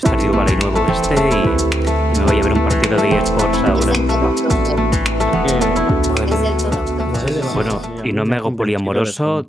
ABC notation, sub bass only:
X:1
M:4/4
L:1/16
Q:1/4=108
K:Ador
V:1 name="Sub bass" clef=bass
A,,,6 E,,, E,,,3 D,,6- | D,,4 z2 E,,, E,,,3 B,,,4- B,,, z | A,,,6 E,,, E,,,3 D,,6- | D,,4 z2 E,,, E,,,3 A,,,4 z2 |]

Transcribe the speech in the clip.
Stardew Valley nuevo este y, me voy a ver un partido de eSports ahora. Es el tono profe. Es que... es el tono profe. bueno, y no me hago poliamoroso